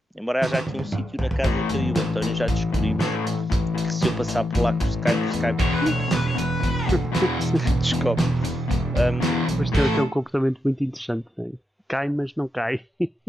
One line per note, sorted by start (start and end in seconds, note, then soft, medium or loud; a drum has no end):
0.42 snare medium
0.53 snare medium
0.67 high tom medium
0.79 high tom medium
0.92 mid tom medium
1.19 floor tom medium
1.31 floor tom medium
1.43 1.62 A1 medium
1.43 1.68 A2 medium
1.43 1.69 E3 medium
1.43 1.69 A3 medium
1.43 kick medium
1.43 closed hi-hat medium
1.69 1.88 F#1 medium
1.69 1.94 A2 medium
1.69 1.94 E3 medium
1.69 closed hi-hat medium
1.95 2.13 A1 medium
1.95 2.19 A2 medium
1.95 2.19 E3 medium
1.95 snare loud
1.95 closed hi-hat medium
2.21 2.39 A1 medium
2.21 2.46 A2 medium
2.21 2.46 E3 medium
2.21 closed hi-hat medium
2.48 2.66 A1 medium
2.48 2.71 A2 medium
2.48 2.72 E3 medium
2.48 kick medium
2.48 closed hi-hat medium
2.72 2.92 F#1 medium
2.72 2.97 A2 medium
2.72 2.97 E3 medium
2.72 kick medium
2.72 closed hi-hat medium
2.98 3.34 A2 medium
2.98 3.24 A2 medium
2.98 3.24 E3 medium
2.98 3.25 A3 medium
2.98 snare medium
2.98 closed hi-hat medium
3.25 3.49 A2 medium
3.25 3.49 E3 medium
3.25 closed hi-hat medium
3.50 3.87 A1 medium
3.50 3.73 A2 medium
3.50 3.74 E3 medium
3.50 kick medium
3.50 closed hi-hat medium
3.75 4.00 A2 medium
3.75 4.00 E3 medium
3.75 closed hi-hat medium
4.02 4.38 A1 medium
4.02 4.26 A2 medium
4.02 4.26 E3 medium
4.02 snare loud
4.02 closed hi-hat medium
4.28 4.51 A2 medium
4.28 4.52 E3 medium
4.28 closed hi-hat medium
4.53 4.73 A1 medium
4.53 4.77 A2 medium
4.53 4.78 E3 medium
4.53 kick medium
4.53 closed hi-hat medium
4.80 4.99 A1 medium
4.80 5.04 A2 medium
4.80 5.04 E3 medium
4.80 kick medium
4.80 closed hi-hat medium
5.05 5.30 A2 medium
5.05 5.25 A2 medium
5.05 5.30 E3 medium
5.05 5.31 A3 medium
5.05 snare medium
5.05 closed hi-hat medium
5.31 5.51 E2 medium
5.31 5.56 A2 medium
5.31 5.56 E3 medium
5.31 closed hi-hat medium
5.59 5.77 E1 medium
5.59 5.83 E2 medium
5.59 5.84 B2 medium
5.59 5.84 E3 medium
5.59 5.72 C#5 medium
5.59 kick loud
5.59 closed hi-hat medium
5.73 5.85 B4 medium
5.84 6.03 D2 medium
5.84 6.07 E2 medium
5.84 6.07 B2 medium
5.84 5.99 C#5 medium
5.84 closed hi-hat medium
6.00 6.14 C#5 medium
6.08 6.33 E2 medium
6.08 6.33 B2 medium
6.08 snare loud
6.08 closed hi-hat medium
6.12 6.29 E1 medium
6.12 6.25 B4 medium
6.28 6.38 C#5 medium
6.35 6.55 E1 medium
6.35 6.59 E2 medium
6.35 6.59 B2 medium
6.35 6.88 B4 medium
6.35 closed hi-hat medium
6.60 6.80 E1 medium
6.60 6.85 E2 medium
6.60 6.85 B2 medium
6.60 kick medium
6.60 closed hi-hat medium
6.87 7.06 D2 medium
6.87 7.11 E2 medium
6.87 7.11 B2 medium
6.87 kick medium
6.87 closed hi-hat medium
7.12 7.37 E2 medium
7.12 7.49 E2 medium
7.12 7.38 B2 medium
7.12 7.38 E3 medium
7.12 snare medium
7.12 closed hi-hat medium
7.39 7.63 E2 medium
7.39 7.63 B2 medium
7.39 closed hi-hat medium
7.55 snare soft
7.65 8.02 E1 medium
7.65 7.89 E2 medium
7.65 7.89 B2 medium
7.65 kick loud
7.65 closed hi-hat medium
7.92 8.15 E2 medium
7.92 8.15 B2 medium
7.92 closed hi-hat medium
8.17 8.52 E1 medium
8.17 8.41 E2 medium
8.17 8.41 B2 medium
8.17 snare medium
8.17 closed hi-hat medium
8.43 8.67 E2 medium
8.43 8.67 B2 medium
8.43 closed hi-hat medium
8.68 8.88 E1 medium
8.68 8.92 E2 medium
8.68 8.93 B2 medium
8.68 kick medium
8.68 closed hi-hat medium
8.96 9.14 E1 medium
8.96 9.19 E2 medium
8.96 9.19 B2 medium
8.96 kick medium
8.96 closed hi-hat medium
9.20 9.44 E2 medium
9.20 9.39 E2 medium
9.20 9.45 B2 medium
9.20 9.46 E3 medium
9.20 snare medium
9.20 closed hi-hat medium
9.45 9.65 B1 medium
9.45 9.70 E2 medium
9.45 9.70 B2 medium
9.45 closed hi-hat medium
9.72 9.98 A1 medium
9.72 9.93 A2 medium
9.72 9.94 E3 medium
9.72 9.94 A3 loud
9.72 9.95 C#4 medium
9.72 9.95 E4 loud
9.72 9.98 A4 medium
9.72 kick medium
9.72 crash medium